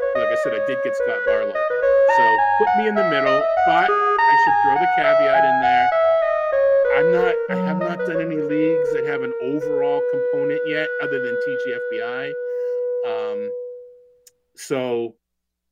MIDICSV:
0, 0, Header, 1, 2, 480
1, 0, Start_track
1, 0, Key_signature, 5, "major"
1, 0, Tempo, 567108
1, 357, Time_signature, 3, 2, 24, 8
1, 2757, Tempo, 591716
1, 5157, Tempo, 624350
1, 6117, Tempo, 683371
1, 7077, Tempo, 761421
1, 10717, End_track
2, 0, Start_track
2, 0, Title_t, "Clarinet"
2, 0, Program_c, 0, 71
2, 14, Note_on_c, 0, 73, 74
2, 123, Note_off_c, 0, 73, 0
2, 128, Note_on_c, 0, 75, 79
2, 371, Note_on_c, 0, 73, 78
2, 384, Note_off_c, 0, 75, 0
2, 837, Note_off_c, 0, 73, 0
2, 842, Note_on_c, 0, 71, 71
2, 1070, Note_off_c, 0, 71, 0
2, 1075, Note_on_c, 0, 73, 82
2, 1182, Note_off_c, 0, 73, 0
2, 1312, Note_on_c, 0, 75, 85
2, 1428, Note_off_c, 0, 75, 0
2, 1436, Note_on_c, 0, 71, 67
2, 1537, Note_off_c, 0, 71, 0
2, 1542, Note_on_c, 0, 73, 91
2, 1775, Note_on_c, 0, 82, 99
2, 1788, Note_off_c, 0, 73, 0
2, 2010, Note_off_c, 0, 82, 0
2, 2015, Note_on_c, 0, 80, 78
2, 2254, Note_off_c, 0, 80, 0
2, 2259, Note_on_c, 0, 78, 80
2, 2371, Note_off_c, 0, 78, 0
2, 2505, Note_on_c, 0, 76, 89
2, 2748, Note_off_c, 0, 76, 0
2, 2758, Note_on_c, 0, 75, 100
2, 2873, Note_off_c, 0, 75, 0
2, 2880, Note_on_c, 0, 76, 74
2, 2996, Note_off_c, 0, 76, 0
2, 3008, Note_on_c, 0, 78, 91
2, 3247, Note_off_c, 0, 78, 0
2, 3263, Note_on_c, 0, 68, 100
2, 3495, Note_off_c, 0, 68, 0
2, 3508, Note_on_c, 0, 82, 93
2, 3745, Note_on_c, 0, 80, 85
2, 3757, Note_off_c, 0, 82, 0
2, 3970, Note_off_c, 0, 80, 0
2, 3975, Note_on_c, 0, 78, 89
2, 4199, Note_off_c, 0, 78, 0
2, 4202, Note_on_c, 0, 76, 96
2, 4447, Note_on_c, 0, 80, 84
2, 4459, Note_off_c, 0, 76, 0
2, 4675, Note_off_c, 0, 80, 0
2, 4680, Note_on_c, 0, 78, 92
2, 4910, Note_off_c, 0, 78, 0
2, 4914, Note_on_c, 0, 76, 80
2, 5158, Note_on_c, 0, 75, 73
2, 5170, Note_off_c, 0, 76, 0
2, 5387, Note_off_c, 0, 75, 0
2, 5392, Note_on_c, 0, 73, 82
2, 5624, Note_off_c, 0, 73, 0
2, 5641, Note_on_c, 0, 71, 82
2, 5891, Note_on_c, 0, 70, 69
2, 5902, Note_off_c, 0, 71, 0
2, 6125, Note_off_c, 0, 70, 0
2, 6129, Note_on_c, 0, 54, 79
2, 6350, Note_off_c, 0, 54, 0
2, 6357, Note_on_c, 0, 75, 62
2, 6408, Note_off_c, 0, 75, 0
2, 6485, Note_on_c, 0, 71, 58
2, 6535, Note_off_c, 0, 71, 0
2, 6593, Note_on_c, 0, 73, 59
2, 6646, Note_off_c, 0, 73, 0
2, 6721, Note_on_c, 0, 70, 50
2, 6832, Note_off_c, 0, 70, 0
2, 6839, Note_on_c, 0, 71, 56
2, 7078, Note_off_c, 0, 71, 0
2, 7084, Note_on_c, 0, 70, 57
2, 7553, Note_off_c, 0, 70, 0
2, 7564, Note_on_c, 0, 71, 65
2, 10194, Note_off_c, 0, 71, 0
2, 10717, End_track
0, 0, End_of_file